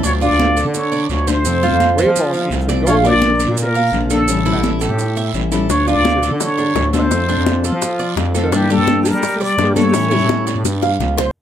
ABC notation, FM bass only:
X:1
M:4/4
L:1/16
Q:1/4=170
K:Dm
V:1 name="FM bass" clef=bass
D,,3 D,,4 D,4- D, D,,4 | F,,3 F,,4 F,4- F, C,,4 | B,,,3 B,,,4 B,,4- B,, B,,,4 | A,,,3 A,,,4 A,,4- A,, A,,,4 |
D,,3 D,,4 D,4- D, D,,4 | F,,3 F,,4 F,4- F, F,,4 | G,,3 G,,4 G,4- G, G,,4 | A,,3 A,,4 A,, G,,4 ^C,,4 |]